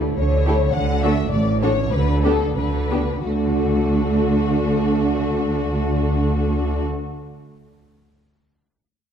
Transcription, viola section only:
0.46 0.54 A3 soft
0.46 0.54 E4 soft
1.04 1.13 A3 soft
1.04 1.12 D4 soft
1.64 1.72 A3 soft
1.64 1.72 D4 soft
2.24 2.33 B3 soft
2.24 2.32 D4 soft
2.92 3.00 B3 soft
2.92 3.00 D4 soft
3.26 6.83 A3 soft

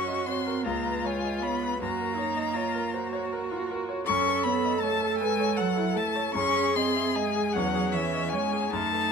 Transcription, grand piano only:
0.00 0.61 F#2 medium
0.00 0.47 A#4 medium
0.00 0.19 C#5 medium
0.08 0.27 D#5 medium
0.28 0.58 C#5 medium
0.47 0.65 A#4 medium
0.66 1.77 C#2 medium
0.86 1.16 B4 medium
1.05 1.35 C#5 medium
1.24 1.43 D#5 soft
1.42 1.73 C#5 medium
1.63 1.81 B4 medium
1.82 4.03 F#2 medium
2.01 2.30 A#4 medium
2.18 2.48 C#5 medium
2.37 2.55 D#5 medium
2.56 2.86 C#5 medium
2.75 3.05 A#4 medium
2.94 3.12 C5 medium
3.13 3.43 C#5 medium
3.33 3.62 A#4 medium
3.52 3.81 F4 medium
3.71 4.00 A#4 medium
3.89 4.07 C#5 medium
4.09 6.32 F#2 medium
4.28 4.56 A4 medium
4.46 4.75 C#5 medium
4.65 4.82 D#5 medium
4.83 5.12 C#5 medium
5.00 5.31 A4 medium
5.21 5.39 B4 medium
5.40 5.70 C#5 medium
5.58 5.88 A4 medium
5.76 6.07 E4 medium
5.95 6.27 A4 medium
6.16 6.35 C#5 medium
6.35 7.51 F#2 medium
6.56 6.88 G#4 medium
6.77 7.08 D#5 medium
6.96 7.15 E5 medium
7.16 7.47 D#5 medium
7.36 7.55 G#4 medium
7.56 8.70 E2 medium
7.74 8.05 G#4 medium
7.94 8.25 C#5 medium
8.14 8.33 D#5 medium
8.33 8.65 C#5 medium
8.53 8.73 G#4 medium
8.73 9.12 F#2 medium
8.93 9.12 A4 medium

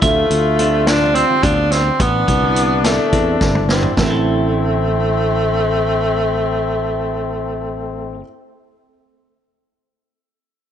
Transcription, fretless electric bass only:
0.02 0.25 D2 medium
0.31 1.22 D2 medium
1.44 1.89 D2 medium
2.00 2.23 A1 medium
2.28 2.97 C2 medium
3.13 3.36 E2 medium
3.41 3.87 G1 medium
3.98 8.22 A1 medium

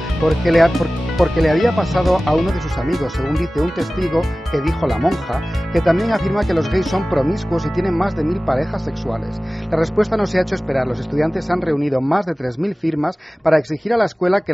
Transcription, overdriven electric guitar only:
0.00 0.28 B2 loud
0.00 0.29 D#3 medium
0.00 0.11 F#3 loud
0.09 0.29 F#3 medium
0.09 0.30 B3 medium
0.09 0.30 D#4 medium
0.09 0.30 A4 medium
0.29 0.73 B2 loud
0.29 0.73 D#3 medium
0.29 0.54 F#3 medium
0.29 0.53 B3 medium
0.29 0.52 D#4 loud
0.29 0.50 A4 loud
0.52 0.74 F#3 medium
0.52 0.74 B3 medium
0.52 0.75 D#4 medium
0.52 0.75 A4 medium
0.74 1.18 B2 medium
0.74 1.18 D#3 medium
0.74 0.96 F#3 medium
0.74 0.96 B3 loud
0.74 0.95 D#4 loud
0.74 0.94 A4 loud
0.95 1.60 F#3 medium
0.95 1.61 B3 medium
0.95 1.63 D#4 medium
0.95 1.63 A4 medium
1.61 1.84 F#3 medium
1.61 1.84 B3 medium
1.61 1.83 D#4 medium
1.61 1.82 A4 medium
1.83 2.06 F#3 medium
1.83 2.05 B3 medium
1.83 2.06 D#4 medium
1.83 2.06 A4 medium
2.06 2.48 B2 loud
2.06 2.48 D#3 loud
2.06 2.30 F#3 loud
2.06 2.29 B3 loud
2.06 2.28 D#4 loud
2.06 2.27 A4 loud
2.29 2.49 F#3 medium
2.29 2.49 B3 medium
2.29 2.49 D#4 medium
2.29 2.48 A4 medium

